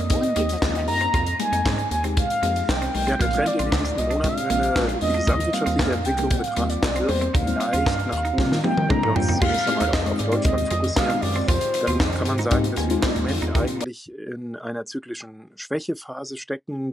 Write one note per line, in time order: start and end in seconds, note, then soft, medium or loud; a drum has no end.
0.00 0.14 F2 loud
0.00 0.87 D#5 loud
0.10 0.23 A#3 medium
0.10 0.23 C4 medium
0.10 0.24 D#4 medium
0.10 0.24 G4 medium
0.10 kick loud
0.10 closed hi-hat loud
0.23 closed hi-hat medium
0.36 0.56 D#2 medium
0.36 0.49 A#3 medium
0.36 0.46 A#3 medium
0.36 0.49 C4 medium
0.36 0.49 D#4 medium
0.36 0.50 G4 medium
0.36 closed hi-hat medium
0.49 closed hi-hat medium
0.61 0.90 D#2 loud
0.61 0.72 G#3 medium
0.61 0.75 A#3 medium
0.61 0.75 C4 medium
0.61 0.75 D#4 medium
0.61 0.75 F4 loud
0.61 kick loud
0.61 snare loud
0.61 clap loud
0.75 muted clean electric guitar stroke soft
0.75 closed hi-hat soft
0.87 1.08 F#2 medium
0.87 1.13 A#3 medium
0.87 1.13 C4 medium
0.87 1.14 D#4 medium
0.87 1.14 G4 medium
0.87 1.36 A#5 loud
0.87 open hi-hat medium
1.01 1.11 C4 medium
1.01 closed hi-hat soft
1.14 1.34 F2 loud
1.14 1.24 F4 medium
1.14 kick loud
1.14 closed hi-hat medium
1.26 closed hi-hat medium
1.39 1.73 G3 medium
1.39 1.72 G#3 medium
1.39 1.73 A#3 medium
1.39 1.73 D#4 medium
1.39 1.88 G#5 loud
1.39 muted clean electric guitar stroke soft
1.39 closed hi-hat medium
1.52 1.62 F2 loud
1.52 1.63 D#4 medium
1.52 closed hi-hat medium
1.66 1.85 G#2 loud
1.66 1.76 C4 medium
1.66 kick loud
1.66 snare medium
1.66 clap medium
1.78 muted clean electric guitar stroke soft
1.78 closed hi-hat soft
1.91 2.21 D#2 loud
1.91 2.03 G#5 loud
1.91 closed hi-hat medium
2.04 2.24 G#3 medium
2.04 2.24 A#3 medium
2.04 2.14 C4 medium
2.04 2.24 D#4 medium
2.04 2.24 G4 medium
2.04 closed hi-hat soft
2.17 2.70 F5 loud
2.17 kick loud
2.17 closed hi-hat medium
2.30 closed hi-hat medium
2.42 2.62 F2 loud
2.42 2.69 G#3 medium
2.42 2.53 G#3 medium
2.42 2.69 A#3 medium
2.42 2.70 D#4 medium
2.42 2.70 G4 medium
2.42 closed hi-hat medium
2.56 closed hi-hat medium
2.69 2.89 C2 loud
2.69 2.94 G5 loud
2.69 kick loud
2.69 snare loud
2.69 clap loud
2.82 2.92 C4 medium
2.82 closed hi-hat medium
2.94 3.15 B1 medium
2.94 3.15 G#3 medium
2.94 3.15 A#3 medium
2.94 3.15 D#4 medium
2.94 3.15 G4 medium
2.94 3.23 G5 loud
2.94 muted clean electric guitar stroke soft
2.94 open hi-hat medium
3.07 3.17 C4 medium
3.07 closed hi-hat soft
3.20 3.40 A#1 loud
3.20 3.30 A#3 medium
3.20 3.48 F5 loud
3.20 kick loud
3.20 closed hi-hat medium
3.33 3.80 G#3 medium
3.33 3.80 C4 medium
3.33 3.80 D4 medium
3.33 3.80 F4 medium
3.33 closed hi-hat medium
3.46 4.00 D5 loud
3.46 muted clean electric guitar stroke soft
3.46 closed hi-hat medium
3.59 3.69 A#1 loud
3.59 3.69 F4 medium
3.59 closed hi-hat medium
3.72 3.92 D2 loud
3.72 3.82 D4 medium
3.72 kick loud
3.72 snare loud
3.72 clap medium
3.85 muted clean electric guitar stroke soft
3.85 closed hi-hat medium
3.98 4.28 C2 loud
3.98 4.24 D#5 medium
3.98 closed hi-hat medium
4.10 4.21 D4 medium
4.10 closed hi-hat soft
4.24 4.37 G#3 medium
4.24 4.37 C4 medium
4.24 4.38 D4 medium
4.24 4.38 F4 medium
4.24 4.98 F5 loud
4.24 kick loud
4.24 closed hi-hat medium
4.38 closed hi-hat medium
4.50 4.70 A#1 loud
4.50 4.63 G#3 medium
4.50 4.60 A#3 medium
4.50 4.63 C4 medium
4.50 4.63 D4 medium
4.50 4.64 F4 medium
4.50 closed hi-hat medium
4.63 closed hi-hat medium
4.76 4.96 A#1 loud
4.76 4.89 G#3 medium
4.76 4.86 C4 medium
4.76 4.89 C4 medium
4.76 4.89 D4 medium
4.76 4.89 F4 medium
4.76 kick loud
4.76 snare loud
4.76 clap loud
4.89 muted clean electric guitar stroke soft
4.89 closed hi-hat medium
5.01 5.22 E2 loud
5.01 5.28 G#3 medium
5.01 5.28 C4 medium
5.01 5.28 D4 medium
5.01 5.28 F4 medium
5.01 5.55 D#5 loud
5.01 open hi-hat medium
5.14 5.24 D4 medium
5.14 closed hi-hat soft
5.27 5.47 D#2 loud
5.27 5.37 D#4 medium
5.27 kick loud
5.27 closed hi-hat medium
5.40 closed hi-hat medium
5.53 5.86 G3 medium
5.53 5.86 A#3 medium
5.53 5.86 C4 medium
5.53 5.87 F4 medium
5.53 6.07 F5 loud
5.53 muted clean electric guitar stroke soft
5.53 closed hi-hat medium
5.66 5.81 D#2 loud
5.66 5.76 C4 medium
5.66 closed hi-hat medium
5.79 6.07 F2 medium
5.79 5.89 A#3 medium
5.79 kick loud
5.79 snare loud
5.79 clap medium
5.92 muted clean electric guitar stroke soft
5.92 closed hi-hat soft
6.05 6.35 C2 medium
6.05 6.32 G5 medium
6.05 closed hi-hat medium
6.17 6.38 G3 medium
6.17 6.38 A#3 medium
6.17 6.28 A#3 medium
6.17 6.38 C4 medium
6.17 6.38 G4 medium
6.17 closed hi-hat medium
6.31 6.71 F5 medium
6.31 kick loud
6.31 closed hi-hat loud
6.44 closed hi-hat medium
6.56 6.77 D#2 medium
6.56 6.83 G3 medium
6.56 6.67 G3 medium
6.56 6.83 A#3 medium
6.56 6.83 C4 medium
6.56 6.83 F4 medium
6.56 closed hi-hat medium
6.69 7.10 D5 medium
6.69 closed hi-hat medium
6.83 7.02 C2 loud
6.83 kick loud
6.83 snare loud
6.83 clap loud
6.96 7.06 C4 medium
6.96 closed hi-hat medium
7.08 7.29 E2 loud
7.08 7.28 G3 medium
7.08 7.28 A#3 medium
7.08 7.28 C4 medium
7.08 7.28 G4 medium
7.08 7.34 C5 medium
7.08 muted clean electric guitar stroke soft
7.08 open hi-hat medium
7.21 7.31 C4 medium
7.21 closed hi-hat soft
7.34 7.54 D#2 loud
7.34 7.44 D#4 medium
7.34 8.60 F5 loud
7.34 kick loud
7.34 closed hi-hat loud
7.47 7.94 G3 medium
7.47 7.94 A#3 medium
7.47 7.94 C4 medium
7.47 7.94 F4 medium
7.47 closed hi-hat medium
7.60 muted clean electric guitar stroke soft
7.60 closed hi-hat medium
7.73 7.83 D#2 loud
7.73 7.83 F4 medium
7.73 closed hi-hat medium
7.86 8.06 G2 loud
7.86 7.96 D#4 loud
7.86 kick loud
7.86 snare loud
7.86 clap medium
7.99 muted clean electric guitar stroke soft
7.99 closed hi-hat soft
8.12 8.32 D#2 medium
8.12 closed hi-hat medium
8.25 8.35 D#4 medium
8.25 closed hi-hat soft
8.37 8.51 G3 medium
8.37 8.51 A#3 medium
8.37 8.51 C4 medium
8.37 8.51 F4 loud
8.37 kick loud
8.37 snare medium
8.52 8.61 D#3 medium
8.52 snare soft
8.64 8.77 G3 medium
8.64 8.77 A#3 medium
8.64 8.74 A#3 medium
8.64 8.77 C4 medium
8.64 8.77 F4 medium
8.64 8.91 G5 loud
8.64 high tom medium
8.78 8.87 D#3 medium
8.78 high tom medium
8.89 9.03 G3 medium
8.89 9.03 A#3 medium
8.89 9.03 C4 medium
8.89 9.00 C4 medium
8.89 9.03 D4 loud
8.89 9.17 A#5 loud
8.89 kick loud
8.89 mid tom medium
9.03 9.13 G#2 medium
9.03 muted clean electric guitar stroke soft
9.03 mid tom medium
9.15 9.26 G2 loud
9.15 9.41 G3 medium
9.15 9.41 A#3 medium
9.15 9.40 C4 medium
9.15 9.41 F4 loud
9.15 9.41 G5 loud
9.15 floor tom loud
9.29 9.39 F#2 medium
9.29 9.39 D#4 medium
9.29 floor tom medium
9.41 9.51 F2 medium
9.41 13.51 D#3 medium
9.41 9.54 G#3 medium
9.41 13.51 G#3 medium
9.41 9.55 C4 medium
9.41 13.51 C4 medium
9.41 9.55 D#4 medium
9.41 9.52 F4 medium
9.41 13.84 F4 medium
9.41 9.55 G4 medium
9.41 13.52 G4 medium
9.41 9.95 F5 loud
9.41 kick loud
9.41 crash loud
9.54 closed hi-hat medium
9.67 9.80 G#3 medium
9.67 9.80 C4 medium
9.67 9.81 D#4 medium
9.67 9.81 G4 medium
9.67 muted clean electric guitar stroke soft
9.67 closed hi-hat medium
9.80 9.91 D#2 medium
9.80 9.91 D#4 medium
9.80 closed hi-hat medium
9.92 10.13 F2 loud
9.92 10.04 C4 medium
9.92 9.99 D#4 medium
9.92 10.00 G#4 medium
9.92 10.20 D#5 loud
9.92 kick loud
9.92 snare loud
9.92 clap medium
10.05 10.19 G#3 medium
10.05 10.19 C4 medium
10.05 10.19 D#4 medium
10.05 10.19 G4 medium
10.05 muted clean electric guitar stroke soft
10.05 closed hi-hat soft
10.18 10.39 G#2 loud
10.18 10.43 D5 medium
10.18 closed hi-hat medium
10.31 10.65 G#3 medium
10.31 10.65 C4 medium
10.31 10.42 C4 medium
10.31 10.65 D#4 medium
10.31 10.65 G4 medium
10.31 closed hi-hat soft
10.44 10.65 D#2 loud
10.44 10.92 D#5 loud
10.44 kick loud
10.44 closed hi-hat medium
10.58 closed hi-hat medium
10.70 10.91 F2 loud
10.70 10.81 G#3 medium
10.70 closed hi-hat medium
10.84 closed hi-hat medium
10.96 11.49 G#3 medium
10.96 11.49 C4 medium
10.96 11.49 D#4 medium
10.96 11.49 G4 medium
10.96 11.23 F5 medium
10.96 kick loud
10.96 snare loud
10.96 clap loud
11.10 11.20 C4 medium
11.10 closed hi-hat medium
11.21 11.42 F#2 loud
11.21 11.47 D5 loud
11.21 muted clean electric guitar stroke soft
11.21 open hi-hat medium
11.35 11.46 C4 medium
11.35 closed hi-hat soft
11.47 11.58 F2 loud
11.47 11.59 F4 medium
11.47 12.47 C5 loud
11.47 kick loud
11.47 closed hi-hat loud
11.61 closed hi-hat medium
11.74 muted clean electric guitar stroke soft
11.74 closed hi-hat medium
11.87 11.97 D#2 medium
11.87 11.97 F4 medium
11.87 closed hi-hat medium
12.00 12.28 F2 loud
12.00 12.10 D#4 medium
12.00 kick loud
12.00 snare loud
12.00 clap medium
12.13 muted clean electric guitar stroke soft
12.13 closed hi-hat soft
12.25 12.46 G#2 loud
12.25 closed hi-hat medium
12.38 12.49 D#4 medium
12.38 closed hi-hat soft
12.51 12.71 G#2 loud
12.51 12.65 G#3 medium
12.51 12.65 C4 medium
12.51 12.65 D#4 medium
12.51 12.65 G4 loud
12.51 kick loud
12.51 closed hi-hat medium
12.64 closed hi-hat medium
12.76 12.97 D#2 loud
12.76 12.87 A#3 medium
12.76 12.84 D#4 medium
12.76 12.84 G4 medium
12.76 12.89 G#5 medium
12.76 closed hi-hat medium
12.90 13.23 G#3 loud
12.90 13.24 C4 loud
12.90 13.24 D#4 loud
12.90 13.24 F4 loud
12.90 13.03 F5 medium
12.90 closed hi-hat medium
13.02 13.13 C4 medium
13.02 13.52 D5 medium
13.02 kick loud
13.02 snare loud
13.02 clap loud
13.16 13.26 D#2 loud
13.16 muted clean electric guitar stroke soft
13.16 closed hi-hat medium
13.28 13.39 F2 loud
13.28 open hi-hat medium
13.42 13.52 E2 medium
13.42 13.52 D#4 medium
13.42 closed hi-hat soft
13.54 13.65 D#2 loud
13.54 13.84 D3 medium
13.54 13.84 G3 medium
13.54 13.84 A#3 medium
13.54 13.68 A#3 medium
13.54 13.68 D4 medium
13.54 13.65 D#4 medium
13.54 13.68 F4 medium
13.54 13.69 G4 medium
13.54 kick loud
13.54 closed hi-hat medium
13.68 closed hi-hat medium
13.81 13.84 A#3 medium
13.81 13.84 D5 medium
13.81 muted clean electric guitar stroke soft
13.81 closed hi-hat medium